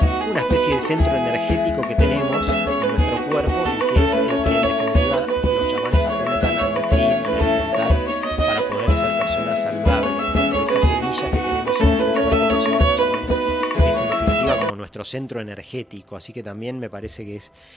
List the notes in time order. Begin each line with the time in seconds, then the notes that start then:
0.00 B3 D#4 F#4 B4 F#5, bodhran
0.19 G#4 G#5
0.32 B3 D#4 F#4 B4 B5, bodhran
0.37 B4
0.48 B3 D#4 F#4 B4 B5, bodhran
0.53 B4
0.69 G#4, bodhran
0.76 F#4 F#5
0.81 B3 D#4 F#4 A4 B4 A5, bodhran
0.86 A4
0.96 E3 G#3 B3 E4 G#4, bodhran
1.01 G#4 G#5
1.32 E3 G#3 B3 E4
1.48 E3 G#3 B3 E4, bodhran
1.68 bodhran
1.81 E3 G#3 B3 E4, bodhran
1.98 E3 G#3 B3 C#4 G#4 B4 B5, bodhran
2.16 G#3 B3 C#4 G#4 C#5 C#6
2.31 G#3 B3 C#4 G#4 E5 E6, bodhran
2.40 bodhran
2.46 E3 G#3 B3 C#4 G#4 E5 E6, bodhran
2.66 G#3 B3 C#4 G#4 C#5 C#6, bodhran
2.81 G#3 B3 C#4 G#4 B4 B5, bodhran
2.89 bodhran
2.97 B3 D#4 F#4 G#4 B4 G#5, bodhran
3.15 B3 D#4 F#4 F#5
3.19 F#4 B4
3.29 B3 D#4 F#4, bodhran
3.33 B4
3.39 bodhran
3.46 B3 D#4 F#4 F#5 G#5, bodhran
3.51 B4
3.65 B3 D#4 F#4 A4 B4 A5, bodhran
3.80 B3 D#4 F#4 B4 B5, bodhran
3.89 bodhran
3.95 A2 A3 C#4 E4 A4 A5, bodhran
4.12 A3 C#4 E4 A4 B4 B5
4.17 B4
4.28 A3 C#4 E4 A4 C#5 C#6, bodhran
4.32 C#5
4.38 bodhran
4.45 A2 A3 C#4 E4 A4 E5 E6, bodhran
4.61 A3 C#4 E4 A4 C#5 C#6, bodhran
4.77 A3 C#4 E4 A4, bodhran
4.88 bodhran
4.93 B3 D#4 F#4 B4 C#5 C#6, bodhran
5.11 B3 D#4 F#4 B4 B5
5.15 B4
5.28 B3 D#4 F#4 B4 B5, bodhran
5.36 bodhran
5.42 B3 D#4 F#4 B4 B5, bodhran
5.59 B3 D#4 F#4 B4, bodhran
5.76 B3 D#4 F#4 B4, bodhran
5.85 bodhran
5.91 E3 G#3 B3 E4 B4 B5, bodhran
6.09 E3 G#3 B3 E4 C#5 C#6
6.21 C#5
6.25 E3 G#3 B3 E4 E5 E6, bodhran
6.31 C#5, bodhran
6.41 E3 G#3 B3 E4 E5 E6 F#6, bodhran
6.59 E3 G#3 B3 E4 C#5 C#6, bodhran
6.74 E3 G#3 B3 E4 B4 B5, bodhran
6.84 bodhran
6.90 A2 E3 A3 C#4 E4 C#5 C#6, bodhran
7.08 E3 A3 C#4 C#5 C#6
7.13 E4
7.25 E3 A3 C#4 E4 B4 B5, bodhran
7.33 bodhran
7.38 A2 E3 A3 C#4 E4 A4 A5, bodhran
7.58 E3 A3 C#4 E4, bodhran
7.73 E3 A3 C#4 C#5 C#6, bodhran
7.77 E4
7.82 bodhran
7.89 B3 D#4 F#4 B4 C#5 B5, bodhran
8.06 B3 D#4 F#4 C#5 C#6
8.10 C#5
8.23 B3 D#4 F#4 D#5 D#6, bodhran
8.27 C#5
8.31 bodhran
8.38 B3 D#4 F#4 C#5 D#5 D#6, bodhran
8.57 B3 D#4 F#4 B4 C#5
8.71 B3 D#4 F#4 B4 C#5 B5, bodhran
8.80 bodhran
8.87 E3 G#3 B3 E4 E5 E6, bodhran
9.05 E3 G#3 B3 E4
9.20 E3 G#3 B3 E4, bodhran
9.29 bodhran
9.37 E3 G#3 B3 E4
9.54 E3 G#3 B3 E4
9.69 E3 G#3 B3 E4
9.85 E3 G#3 B3 C#4 G#4 B4 B5, bodhran
10.03 G#3 B3 C#4 G#4 C#5 C#6
10.19 G#3 B3 C#4 G#4 E5 E6
10.28 bodhran
10.35 E3 G#3 B3 C#4 G#4 E5 E6, bodhran
10.52 G#3 B3 C#4 G#4 C#5 C#6, bodhran
10.67 G#3 B3 C#4 G#4 B4 B5, bodhran
10.76 bodhran
10.82 B3 D#4 F#4 G#4 B4 G#5 B5, bodhran
10.86 G#4
11.01 B3 D#4 F#4 B4
11.17 B3 D#4 F#4 B4, bodhran
11.26 bodhran
11.32 B3 D#4 F#4 B4 F#5, bodhran
11.44 G#5
11.51 B3 D#4 F#4 B4, bodhran
11.57 F#5
11.65 B3 D#4 F#4 B4 B5, bodhran
11.76 A2 A3, bodhran
11.80 C#4 E4 A4 B5, bodhran
11.87 A5
11.97 A3 C#4 E4 A4 B4
12.01 B5
12.13 A3 C#4 E4 A4 C#5, bodhran
12.17 C#5 C#6
12.24 bodhran
12.29 A2 A3 C#4 E4 A4 E5 E6, bodhran
12.48 A3 C#4 E4 A4 C#5 D#6, bodhran
12.56 C#6
12.64 A3 C#4 E4 A4, bodhran
12.73 bodhran
12.78 B3 D#4 F#4 B4 C#5 C#6, bodhran
12.97 B3 D#4 F#4 B4 C#6
13.03 B5
13.12 B3 D#4 F#4 B4, bodhran
13.23 bodhran
13.27 B3 D#4 F#4 B4 B5, bodhran
13.46 B3 D#4 F#4 B4, bodhran
13.60 B3 D#4 F#4 B4, bodhran
13.71 E3, bodhran
13.76 G#3 B3 E4 B4 B5, bodhran
13.94 E3 G#3 B3 E4 C#5 C#6
13.98 C#5
14.10 E3 G#3 B3 E4 E5 E6, bodhran
14.20 bodhran
14.26 E3 G#3 B3 E4 E5 E6, bodhran
14.43 E3 G#3 B3 E4 C#5 C#6, bodhran
14.58 E3 G#3 B3 B4 B5, bodhran
14.63 B4